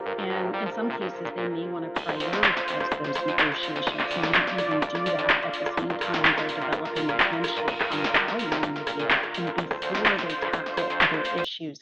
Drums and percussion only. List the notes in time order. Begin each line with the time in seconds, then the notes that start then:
1.96 kick, closed hi-hat, crash, shaker
2.09 kick, cross-stick, closed hi-hat
2.20 open hi-hat, shaker
2.33 snare, closed hi-hat
2.43 kick, cross-stick, snare, clap, closed hi-hat, shaker
2.57 snare, closed hi-hat
2.68 open hi-hat, shaker
2.80 cross-stick, closed hi-hat
2.92 kick, closed hi-hat, shaker
3.04 snare, closed hi-hat
3.14 cross-stick, open hi-hat, shaker
3.28 closed hi-hat
3.39 kick, snare, clap, closed hi-hat, shaker
3.52 cross-stick, closed hi-hat
3.63 open hi-hat, shaker
3.76 closed hi-hat
3.87 kick, cross-stick, closed hi-hat, open hi-hat
3.99 kick, clap, closed hi-hat
4.11 open hi-hat, shaker
4.23 cross-stick, snare, closed hi-hat
4.34 kick, snare, clap, closed hi-hat, shaker
4.47 snare, closed hi-hat
4.58 cross-stick, open hi-hat, shaker
4.71 closed hi-hat
4.82 kick, closed hi-hat, shaker
4.95 cross-stick, snare, closed hi-hat
5.06 open hi-hat, shaker
5.18 closed hi-hat
5.30 kick, cross-stick, snare, clap, closed hi-hat, shaker
5.42 closed hi-hat
5.53 open hi-hat, shaker
5.66 cross-stick, closed hi-hat
5.77 kick, closed hi-hat, shaker
5.90 kick, closed hi-hat
6.01 cross-stick, open hi-hat, shaker
6.14 snare, closed hi-hat
6.25 kick, snare, clap, closed hi-hat, shaker
6.38 cross-stick, snare, closed hi-hat
6.49 open hi-hat, shaker
6.61 closed hi-hat
6.73 kick, cross-stick, closed hi-hat, shaker
6.85 snare, closed hi-hat
6.96 open hi-hat, shaker
7.08 cross-stick, closed hi-hat
7.20 kick, snare, clap, closed hi-hat, shaker
7.33 closed hi-hat
7.44 cross-stick, open hi-hat, shaker
7.56 closed hi-hat
7.68 kick, closed hi-hat, open hi-hat
7.80 kick, cross-stick, clap, closed hi-hat
7.92 open hi-hat, shaker
8.04 snare, closed hi-hat
8.15 kick, cross-stick, snare, clap, closed hi-hat, shaker
8.28 snare, closed hi-hat
8.39 open hi-hat, shaker
8.52 cross-stick, snare, closed hi-hat
8.63 kick, closed hi-hat, shaker
8.76 snare, closed hi-hat
8.87 cross-stick, open hi-hat, shaker
8.99 closed hi-hat
9.11 kick, snare, clap, closed hi-hat, shaker
9.23 cross-stick, closed hi-hat
9.34 open hi-hat, shaker
9.47 closed hi-hat
9.58 kick, closed hi-hat, shaker
9.71 kick, cross-stick, closed hi-hat
9.82 open hi-hat, shaker
9.95 snare, closed hi-hat
10.05 kick, cross-stick, snare, clap, closed hi-hat, shaker
10.18 snare, closed hi-hat
10.29 open hi-hat, shaker
10.42 cross-stick, closed hi-hat
10.53 kick, closed hi-hat, shaker
10.66 snare, closed hi-hat
10.77 cross-stick, open hi-hat, shaker
10.90 closed hi-hat
11.01 kick, snare, clap, closed hi-hat, shaker
11.14 cross-stick, closed hi-hat
11.24 open hi-hat, shaker
11.38 closed hi-hat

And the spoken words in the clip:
And in some cases, they may want to prioritize those negotiations, maybe even do that at the same time they're developing a handshake on value in the deal and before they tackle other issues